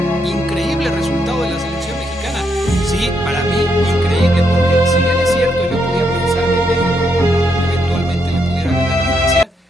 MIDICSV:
0, 0, Header, 1, 12, 480
1, 0, Start_track
1, 0, Key_signature, -4, "minor"
1, 0, Tempo, 780234
1, 1648, Time_signature, 4, 2, 24, 8
1, 2119, Tempo, 750939
1, 5944, End_track
2, 0, Start_track
2, 0, Title_t, "Violin section"
2, 0, Program_c, 0, 48
2, 5479, Note_on_c, 0, 84, 42
2, 5480, Note_on_c, 0, 91, 41
2, 5944, Note_off_c, 0, 84, 0
2, 5944, Note_off_c, 0, 91, 0
2, 5944, End_track
3, 0, Start_track
3, 0, Title_t, "Violin section"
3, 0, Program_c, 1, 48
3, 0, Note_on_c, 1, 80, 41
3, 175, Note_off_c, 1, 80, 0
3, 199, Note_on_c, 1, 80, 34
3, 1498, Note_off_c, 1, 80, 0
3, 1652, Note_on_c, 1, 77, 52
3, 3547, Note_off_c, 1, 77, 0
3, 3571, Note_on_c, 1, 77, 57
3, 5455, Note_off_c, 1, 77, 0
3, 5483, Note_on_c, 1, 79, 61
3, 5944, Note_off_c, 1, 79, 0
3, 5944, End_track
4, 0, Start_track
4, 0, Title_t, "Violin section"
4, 0, Program_c, 2, 48
4, 0, Note_on_c, 2, 73, 41
4, 0, Note_on_c, 2, 76, 44
4, 176, Note_off_c, 2, 73, 0
4, 176, Note_off_c, 2, 76, 0
4, 193, Note_on_c, 2, 76, 37
4, 194, Note_on_c, 2, 73, 36
4, 1382, Note_off_c, 2, 76, 0
4, 1383, Note_off_c, 2, 73, 0
4, 1407, Note_on_c, 2, 67, 36
4, 1630, Note_off_c, 2, 67, 0
4, 1650, Note_on_c, 2, 68, 62
4, 2585, Note_off_c, 2, 68, 0
4, 2601, Note_on_c, 2, 72, 67
4, 3569, Note_off_c, 2, 72, 0
4, 3571, Note_on_c, 2, 70, 62
4, 4520, Note_on_c, 2, 68, 52
4, 4521, Note_off_c, 2, 70, 0
4, 5000, Note_off_c, 2, 68, 0
4, 5482, Note_on_c, 2, 76, 75
4, 5944, Note_off_c, 2, 76, 0
4, 5944, End_track
5, 0, Start_track
5, 0, Title_t, "Viola section"
5, 0, Program_c, 3, 48
5, 0, Note_on_c, 3, 56, 25
5, 1407, Note_on_c, 3, 67, 45
5, 1410, Note_off_c, 3, 56, 0
5, 1630, Note_off_c, 3, 67, 0
5, 1647, Note_on_c, 3, 68, 67
5, 2599, Note_on_c, 3, 72, 74
5, 2603, Note_off_c, 3, 68, 0
5, 3568, Note_off_c, 3, 72, 0
5, 3574, Note_on_c, 3, 70, 72
5, 4504, Note_off_c, 3, 70, 0
5, 4523, Note_on_c, 3, 68, 65
5, 5002, Note_off_c, 3, 68, 0
5, 5482, Note_on_c, 3, 76, 85
5, 5944, Note_off_c, 3, 76, 0
5, 5944, End_track
6, 0, Start_track
6, 0, Title_t, "Clarinet"
6, 0, Program_c, 4, 71
6, 0, Note_on_c, 4, 65, 45
6, 199, Note_on_c, 4, 64, 35
6, 209, Note_off_c, 4, 65, 0
6, 1168, Note_off_c, 4, 64, 0
6, 5944, End_track
7, 0, Start_track
7, 0, Title_t, "Cello section"
7, 0, Program_c, 5, 48
7, 0, Note_on_c, 5, 49, 29
7, 100, Note_off_c, 5, 49, 0
7, 193, Note_on_c, 5, 49, 26
7, 340, Note_off_c, 5, 49, 0
7, 434, Note_on_c, 5, 49, 27
7, 582, Note_off_c, 5, 49, 0
7, 679, Note_on_c, 5, 49, 35
7, 826, Note_off_c, 5, 49, 0
7, 925, Note_on_c, 5, 49, 24
7, 1070, Note_off_c, 5, 49, 0
7, 1164, Note_on_c, 5, 61, 27
7, 1310, Note_off_c, 5, 61, 0
7, 1405, Note_on_c, 5, 49, 25
7, 1550, Note_off_c, 5, 49, 0
7, 1645, Note_on_c, 5, 41, 56
7, 1787, Note_off_c, 5, 41, 0
7, 1881, Note_on_c, 5, 53, 43
7, 2023, Note_off_c, 5, 53, 0
7, 2115, Note_on_c, 5, 53, 42
7, 2262, Note_off_c, 5, 53, 0
7, 2358, Note_on_c, 5, 41, 43
7, 2504, Note_off_c, 5, 41, 0
7, 2599, Note_on_c, 5, 41, 57
7, 2746, Note_off_c, 5, 41, 0
7, 2844, Note_on_c, 5, 41, 40
7, 2990, Note_off_c, 5, 41, 0
7, 3087, Note_on_c, 5, 41, 44
7, 3233, Note_off_c, 5, 41, 0
7, 3329, Note_on_c, 5, 41, 43
7, 3473, Note_off_c, 5, 41, 0
7, 3567, Note_on_c, 5, 41, 58
7, 3711, Note_off_c, 5, 41, 0
7, 3806, Note_on_c, 5, 53, 44
7, 3949, Note_off_c, 5, 53, 0
7, 4042, Note_on_c, 5, 53, 39
7, 4185, Note_off_c, 5, 53, 0
7, 4280, Note_on_c, 5, 41, 47
7, 4424, Note_off_c, 5, 41, 0
7, 4518, Note_on_c, 5, 41, 62
7, 4663, Note_off_c, 5, 41, 0
7, 4757, Note_on_c, 5, 41, 46
7, 4902, Note_off_c, 5, 41, 0
7, 4996, Note_on_c, 5, 41, 46
7, 5142, Note_off_c, 5, 41, 0
7, 5239, Note_on_c, 5, 41, 46
7, 5383, Note_off_c, 5, 41, 0
7, 5480, Note_on_c, 5, 48, 64
7, 5623, Note_off_c, 5, 48, 0
7, 5719, Note_on_c, 5, 60, 45
7, 5863, Note_off_c, 5, 60, 0
7, 5944, End_track
8, 0, Start_track
8, 0, Title_t, "Cello section"
8, 0, Program_c, 6, 48
8, 0, Note_on_c, 6, 53, 37
8, 195, Note_on_c, 6, 52, 26
8, 199, Note_off_c, 6, 53, 0
8, 1147, Note_off_c, 6, 52, 0
8, 1648, Note_on_c, 6, 41, 50
8, 3545, Note_off_c, 6, 41, 0
8, 3568, Note_on_c, 6, 41, 50
8, 5454, Note_off_c, 6, 41, 0
8, 5481, Note_on_c, 6, 48, 57
8, 5944, Note_off_c, 6, 48, 0
8, 5944, End_track
9, 0, Start_track
9, 0, Title_t, "Synth drone"
9, 0, Program_c, 7, 95
9, 0, Note_on_c, 7, 37, 61
9, 1623, Note_off_c, 7, 37, 0
9, 1649, Note_on_c, 7, 41, 72
9, 3545, Note_off_c, 7, 41, 0
9, 3573, Note_on_c, 7, 41, 72
9, 5456, Note_off_c, 7, 41, 0
9, 5487, Note_on_c, 7, 36, 67
9, 5944, Note_off_c, 7, 36, 0
9, 5944, End_track
10, 0, Start_track
10, 0, Title_t, "Double bass section"
10, 0, Program_c, 8, 48
10, 0, Note_on_c, 8, 37, 34
10, 1498, Note_off_c, 8, 37, 0
10, 1648, Note_on_c, 8, 29, 53
10, 3545, Note_off_c, 8, 29, 0
10, 3575, Note_on_c, 8, 29, 51
10, 5457, Note_off_c, 8, 29, 0
10, 5483, Note_on_c, 8, 36, 60
10, 5944, Note_off_c, 8, 36, 0
10, 5944, End_track
11, 0, Start_track
11, 0, Title_t, "Cymbal swell"
11, 0, Program_c, 10, 119
11, 0, Note_on_c, 10, 60, 34
11, 1647, Note_off_c, 10, 60, 0
11, 5944, End_track
12, 0, Start_track
12, 0, Title_t, "Impact"
12, 0, Program_c, 11, 103
12, 1647, Note_on_c, 11, 60, 53
12, 3570, Note_off_c, 11, 60, 0
12, 5944, End_track
0, 0, End_of_file